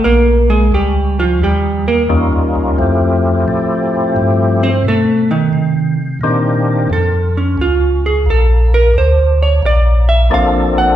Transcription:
0.04 tonewheel organ A#1, hollow-body jazz guitar A#3 A#4
0.50 hollow-body jazz guitar G#3 G#4
0.72 tonewheel organ C#2, hollow-body jazz guitar G3 G4
1.19 hollow-body jazz guitar F3 F4
1.42 tonewheel organ D#2, hollow-body jazz guitar G3 G4
1.88 hollow-body jazz guitar A#3 A#4
2.09 tonewheel organ E2 G3 A#3 C#4 D#4 F4
2.33 tonewheel organ D#2
2.55 tonewheel organ C#2
2.78 tonewheel organ F2 F3 A3 C4 E4 G4
3.48 tonewheel organ A2
4.16 tonewheel organ G2
4.63 hollow-body jazz guitar C4 C5
4.85 tonewheel organ B2, hollow-body jazz guitar A3 A4
5.31 hollow-body jazz guitar D#3 D#4
5.53 tonewheel organ C3
6.21 tonewheel organ A#2 D#3 A#3 C4 D4 G4
6.90 tonewheel organ F2, hollow-body jazz guitar A4
7.37 hollow-body jazz guitar C#4
7.58 tonewheel organ C#2, hollow-body jazz guitar F4
8.06 hollow-body jazz guitar G#4
8.26 tonewheel organ A#1
8.30 hollow-body jazz guitar A4
8.74 hollow-body jazz guitar A#4
8.94 tonewheel organ D2
8.98 hollow-body jazz guitar C5
9.43 hollow-body jazz guitar C#5
9.62 tonewheel organ A#1, hollow-body jazz guitar D5
10.09 hollow-body jazz guitar E5
10.30 tonewheel organ A1 F3 A#3 C4 D4 A4, hollow-body jazz guitar F5
10.78 hollow-body jazz guitar F#5

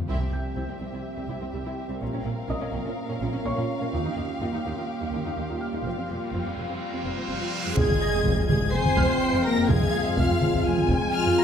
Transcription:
0.08 cello section C2, double bass section C2, ambient pad G3 C4 G4 E5, viola section C4 E4, violin section G4 E5
0.21 cello section C2, viola section C4
0.33 double bass section C2, cello section C2, viola section G3 C4, felt piano G6
0.56 double bass section C2, cello section C2, viola section C4 E4
0.69 cello section C2, viola section C4
0.81 cello section C2, double bass section C2, viola section G3 C4
0.93 cello section C2, viola section C4 E4
1.17 cello section C2, viola section G3 C4
1.28 double bass section C2, cello section C2, viola section C4 E4
1.41 cello section C2, viola section C4
1.52 double bass section C2, cello section C2, viola section G3 C4
1.65 cello section C2, viola section C4 E4
1.89 cello section C2, viola section G3 C4
2.01 double bass section A#1, cello section A#2, ambient pad A#3 C#4 F4 F5, viola section C#4 F4, violin section A#4 F5
2.13 cello section A#2, viola section C#4
2.25 double bass section A#1, cello section A#2, viola section A#3 C#4
2.48 double bass section A#1, cello section A#2, viola section C#4 F4, felt piano D#5 D#6
2.61 cello section A#2, viola section C#4
2.73 double bass section A#1, cello section A#2, viola section A#3 C#4
2.85 cello section A#2, viola section C#4 F4
3.09 cello section A#2, viola section A#3 C#4
3.21 double bass section A#1, cello section A#2, viola section C#4 F4
3.33 cello section A#2, viola section C#4
3.44 double bass section A#1, cello section A#2, viola section A#3 C#4, felt piano C#5 C#6
3.57 cello section A#2, viola section C#4 F4
3.81 cello section A#2, viola section A#3 C#4
3.93 cello section D#2, double bass section D#2, ambient pad G3 A#3, viola section D#4 F4, violin section G4
4.05 cello section D#2, viola section D#4
4.17 double bass section D#2, cello section D#2, viola section A#3 D#4
4.41 cello section D#2, double bass section D#2, viola section D#4 F4
4.53 cello section D#2, viola section D#4
4.65 cello section D#2, double bass section D#2, viola section A#3 D#4
4.76 cello section D#2, viola section D#4 F4
5.01 cello section D#2, viola section A#3 D#4
5.13 double bass section D#2, cello section D#2, viola section D#4 F4
5.25 cello section D#2, viola section D#4
5.37 cello section D#2, double bass section D#2, viola section A#3 D#4
5.49 cello section D#2, viola section D#4 F4
5.61 felt piano F6
5.73 cello section D#2, viola section A#3 D#4
5.85 double bass section F1, cello section F2, ambient pad C4, viola section C4 F4, violin section F5, reverse cymbal
5.97 cello section F2, viola section C4
6.09 double bass section F1, cello section F2, viola section G3 C4
6.33 double bass section F1, cello section F2, viola section C4 F4
6.45 cello section F2, viola section C4
6.57 double bass section F1, cello section F2, viola section G3 C4
6.69 cello section F2, viola section C4 F4
6.93 cello section F2, viola section G3 C4
7.05 double bass section F1, cello section F2, viola section C4 F4
7.16 cello section F2, viola section C4
7.28 double bass section F1, cello section F2, french horn section F3, viola section G3 C4 F4, violin section F6
7.41 cello section F2, viola section C4 F4
7.65 cello section F2, viola section G3 C4
7.77 double bass section F1, cello section F2, trombone section F3 G#3, french horn section G#3, ambient pad G#3 C4 F4 F5, viola section G#4, violin section G#6, taiko, impact
7.89 cello section F2, taiko mid
8.01 felt piano A#6
8.13 cello section F2
8.25 double bass section F1, cello section F2, taiko
8.38 cello section F2
8.49 double bass section F1, cello section F2, french horn section G#3, viola section G#4, violin section G#6, taiko mid
8.61 cello section F2, taiko
8.73 double bass section F1, cello section F2, french horn section C4, viola section C5, violin section G#5 C7
8.85 cello section F2, taiko mid
8.97 double bass section F1, cello section F2, felt piano F6, taiko
9.22 violin section G5
9.33 cello section F2, taiko rim
9.45 french horn section A#3, viola section A#4, violin section A#6
9.58 cello section F2
9.69 double bass section F1, cello section F2, french horn section G#3, viola section G#4, violin section F5 G#6, taiko
9.81 cello section F2, taiko mid
10.06 cello section F2
10.17 double bass section F1, cello section F2, french horn section F3, viola section F4, violin section F6, taiko
10.30 cello section F2
10.41 double bass section F1, cello section F2, taiko mid
10.53 cello section F2, taiko
10.66 double bass section F1, cello section F2, violin section G#5
10.77 cello section F2, taiko mid
10.89 double bass section F1, cello section F2, taiko
11.01 taiko rim
11.13 french horn section F3, viola section F4, violin section F6
11.25 cello section F2
11.38 felt piano A#5 A#6

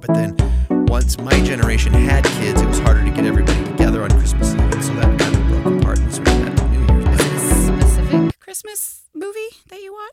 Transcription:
0.08 synth stab E3 A3 C#4 E4
0.39 sub bass B1, ambient pad B2 D3 F#3 D4 F#4, kick, closed hi-hat, high bongo
0.70 synth stab F#3 B3 D4 F#4
0.88 sub bass B1, kick
1.01 closed hi-hat
1.19 high bongo
1.32 sub bass A1, synth stab F#3 B3 D4 F#4, snare, low bongo
1.63 sub bass B1, kick, closed hi-hat, high bongo
1.94 synth stab F#3 B3 D4 F#4, kick
2.11 sub bass B1, high bongo
2.25 cross-stick, snare, closed hi-hat
2.42 high bongo
2.56 sub bass G1, synth stab F#3 B3 D4 A4, low bongo
2.73 high bongo
2.87 sub bass A1, ambient pad A2 C#3 E3 C#4 E4, kick, closed hi-hat, high bongo
3.17 synth stab E3 A3 C#4 E4
3.35 sub bass A1
3.48 snare, closed hi-hat
3.66 high bongo
3.79 sub bass G1, synth stab E3 A3 C#4 E4, low bongo
4.10 sub bass A1, kick, closed hi-hat, high bongo
4.41 synth stab E3 A3 C#4 E4
4.59 sub bass A1, high bongo
4.72 cross-stick, closed hi-hat
4.90 high bongo
5.03 synth stab E3 A3 C#4 E4, kick, low bongo
5.20 snare, high bongo
5.34 sub bass B1, ambient pad B2 D3 F#3 D4 F#4, kick, closed hi-hat, high bongo
5.65 synth stab F#3 B3 D4 F#4
5.82 sub bass B1, kick
5.96 closed hi-hat
6.13 high bongo
6.27 sub bass A1, synth stab F#3 B3 D4 F#4, snare, low bongo
6.58 sub bass B1, kick, closed hi-hat, high bongo
6.88 synth stab F#3 B3 D4 A4, kick
7.06 sub bass B1, high bongo
7.20 cross-stick, snare, closed hi-hat
7.37 high bongo
7.50 sub bass G1, synth stab F#3 B3 D4 E4, low bongo
7.68 high bongo
7.81 sub bass A1, ambient pad A2 C#3 E3 C#4 E4, kick, closed hi-hat, high bongo
8.12 synth stab E3 A3 C#4 E4

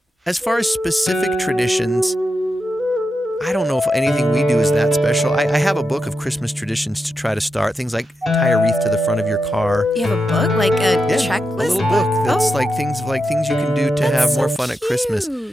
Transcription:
0.42 xiao B4
0.54 xiao A4
1.06 guzheng F#3, xiao F#4
2.60 xiao A4
2.80 xiao B4
2.97 xiao A4
3.11 xiao B4
3.25 xiao A4
3.38 xiao A4 B4
3.45 xiao B4
3.55 xiao D5
3.72 xiao E5
4.06 guzheng D3, xiao D5
4.36 guzheng A3
4.63 guzheng D4
4.91 guzheng E4
5.18 guzheng A4
8.22 xiao F#5
8.26 guzheng E3, xiao E5
8.73 xiao D5
9.18 xiao D5
9.55 xiao D5
9.63 xiao B4
10.04 guzheng A2, xiao A4
10.28 guzheng E3
10.50 guzheng A3
10.72 guzheng B3
10.93 guzheng E4
11.79 guzheng A2, xiao A5
12.16 xiao A5
12.27 xiao F#5
12.59 xiao A5
12.66 xiao F#5
13.02 xiao F#5
13.10 xiao E5
13.50 guzheng D3, xiao D5

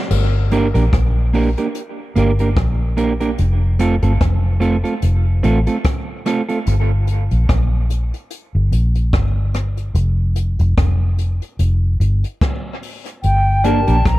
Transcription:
0.10 fingered electric bass G1, crash
0.51 clean electric guitar A#3 D4 G4 A#4, closed hi-hat
0.74 fingered electric bass A#1, clean electric guitar A#3 D4 G4 A#4, closed hi-hat
0.93 fingered electric bass A#1, kick, cross-stick, closed hi-hat
1.33 clean electric guitar A#3 D4 G4 A#4, open hi-hat
1.57 clean electric guitar A#3 D4 G4 A#4, closed hi-hat
1.75 closed hi-hat
2.16 fingered electric bass G1, clean electric guitar A#3 D4 G4 A#4, closed hi-hat
2.39 clean electric guitar A#3 D4 G4 A#4, closed hi-hat
2.56 fingered electric bass A#1, kick, cross-stick, closed hi-hat
2.97 clean electric guitar A#3 D4 G4 A#4, closed hi-hat
3.20 clean electric guitar A#3 D4 G4 A#4, closed hi-hat
3.38 fingered electric bass F1, closed hi-hat
3.79 clean electric guitar A3 C4 F4 A4, closed hi-hat
4.02 fingered electric bass G1, clean electric guitar A3 C4 F4 A4, closed hi-hat
4.21 fingered electric bass F1, kick, cross-stick, closed hi-hat
4.60 clean electric guitar A3 C4 F4 A4, closed hi-hat
4.84 clean electric guitar A3 C4 F4 A4, closed hi-hat
5.02 fingered electric bass F1, closed hi-hat
5.43 fingered electric bass A1, clean electric guitar A3 C4 F4 A4, closed hi-hat
5.67 clean electric guitar A3 C4 F4 A4, closed hi-hat
5.84 kick, cross-stick, closed hi-hat
6.26 clean electric guitar A3 C4 F4 A4, cross-stick, closed hi-hat
6.49 clean electric guitar A3 C4 F4 A4, closed hi-hat
6.67 fingered electric bass G1, closed hi-hat
7.07 closed hi-hat
7.31 fingered electric bass A#1, closed hi-hat
7.49 fingered electric bass A#1, kick, cross-stick, closed hi-hat
7.90 closed hi-hat
8.14 closed hi-hat
8.30 closed hi-hat
8.55 fingered electric bass G1
8.72 fingered electric bass A#1, closed hi-hat
8.95 closed hi-hat
9.13 fingered electric bass G1, kick, cross-stick, closed hi-hat
9.54 cross-stick, closed hi-hat
9.77 closed hi-hat
9.95 fingered electric bass F1, closed hi-hat
10.36 closed hi-hat
10.59 fingered electric bass F1, closed hi-hat
10.78 fingered electric bass F1, kick, cross-stick, closed hi-hat
11.18 closed hi-hat
11.42 closed hi-hat
11.59 fingered electric bass F1, closed hi-hat
12.00 fingered electric bass G1, closed hi-hat
12.24 closed hi-hat
12.41 kick, cross-stick, closed hi-hat
12.83 open hi-hat
13.06 closed hi-hat
13.23 fingered electric bass G1, flute G5, closed hi-hat
13.64 clean electric guitar A#3 D4 G4 A#4, upright piano D4 G4 A#4, flute A5, closed hi-hat
13.87 fingered electric bass A#1, clean electric guitar A#3 D4 G4 A#4, closed hi-hat
14.05 fingered electric bass A#1, flute A#5, kick, cross-stick, closed hi-hat

